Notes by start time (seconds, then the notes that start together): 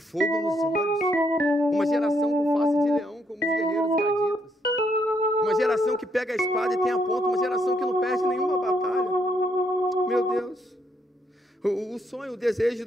0.21 E4
0.75 G#4
1.01 F#4
1.13 E4
1.40 D4
3.42 E4
3.98 G#4
4.65 B4
4.78 A4
6.39 F#4